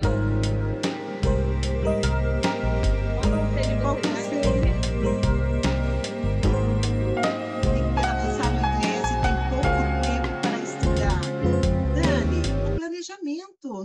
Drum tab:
HH |x-----x-----x-----x-----x-----x-----x-----x-----|x-----x-----x-----x-----x-----x-----x-----x-----|x-----x-----x-----x-----x-----x-----x-----x-----|x-----x-----x-----x-x-x-x-----x-----x-----x-----|
SD |------------o-----------------------o-----------|------------o-----------------------o-----------|------------o-----------------------o-----------|---------r--o-----------------------o-----------|
BD |o-----------------o-----------------------o-----|o--------------------o--------o-----------------|o-----------------o-----------------------o-----|o-----------------o--o--------o-----------------|